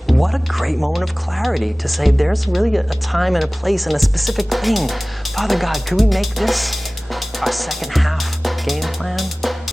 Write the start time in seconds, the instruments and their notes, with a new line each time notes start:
0.09 analog synth bass D#2, closed hi-hat
0.46 closed hi-hat
0.58 closed hi-hat
0.95 closed hi-hat
1.07 closed hi-hat
1.45 closed hi-hat
1.57 closed hi-hat
1.94 closed hi-hat
2.06 analog synth bass C#2, closed hi-hat
2.43 closed hi-hat
2.55 closed hi-hat
2.92 closed hi-hat
3.04 closed hi-hat
3.41 closed hi-hat
3.53 closed hi-hat
3.90 closed hi-hat
4.02 analog synth bass G#1, closed hi-hat, shaker
4.27 open hi-hat
4.40 closed hi-hat
4.52 snare, closed hi-hat
4.64 closed hi-hat
4.76 open hi-hat
4.89 snare, closed hi-hat
5.01 closed hi-hat, shaker
5.25 open hi-hat
5.38 closed hi-hat
5.50 snare, closed hi-hat, shaker
5.74 open hi-hat
5.87 closed hi-hat
5.99 analog synth bass A#1, closed hi-hat, shaker
6.12 closed hi-hat
6.24 open hi-hat
6.36 snare, closed hi-hat
6.47 snare, closed hi-hat, open hi-hat
6.73 open hi-hat
6.85 closed hi-hat
6.97 closed hi-hat, shaker
7.10 snare
7.22 open hi-hat
7.34 snare, closed hi-hat
7.46 snare, closed hi-hat, shaker
7.59 snare
7.71 open hi-hat
7.84 closed hi-hat
7.96 analog synth bass D#2, closed hi-hat, shaker
8.20 open hi-hat
8.33 closed hi-hat
8.45 snare, closed hi-hat, shaker
8.58 closed hi-hat
8.69 open hi-hat
8.82 snare, closed hi-hat
8.94 closed hi-hat
9.19 open hi-hat
9.31 closed hi-hat
9.43 snare, closed hi-hat, shaker
9.68 open hi-hat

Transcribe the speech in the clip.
What a great moment of clarity to say there's really a time and a place and a specific thing. Father God, could we make this our second half game plan?